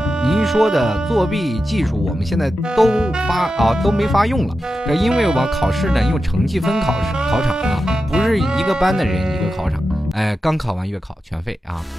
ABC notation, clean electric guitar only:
X:1
M:4/4
L:1/16
Q:"Swing 16ths" 1/4=119
K:Dlyd
V:1 name="Clean electric guitar" clef=bass
C,2 B,,2 z2 C, D,2 D, E, D,2 F,2 E, | D,2 F,2 E,2 B,, D,2 C,2 z G, F, B,,2 | C,2 B,,2 z2 C, D,2 D, E, D,2 F,2 E, | D,2 F,2 E,2 B,, D,2 C,2 z G, F, B,,2 |
C,2 B,,2 z2 C, D,2 D, E, z2 F,2 E, |]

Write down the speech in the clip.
您说的作弊技术，我们现在都发啊都没法用了。这因为我考试呢用成绩分考试考场啊，不是一个班的人一个考场。哎，刚考完月考全废啊！